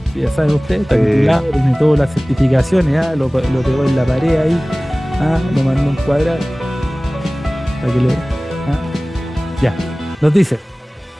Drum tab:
HH |xxxxxxxo|xxxxxxxo|xxxxxxxo|xxxxxxxo|
SD |--o---o-|--o---o-|-oo---o-|-oo---o-|
BD |oo-oo--o|-o-ooo--|oo-oo--o|oo-ooo--|

HH |xxxxxxxo|xxxxxxxo|
SD |-oo---o-|--o---o-|
BD |oo-oo--o|-o-ooo--|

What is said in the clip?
ya saben ustedes, está titulado, tiene todas las certificaciones, ¿ah? lo, pegó en la pared ahí, lo mandó en cuadrado, para que le... Ya, nos dice,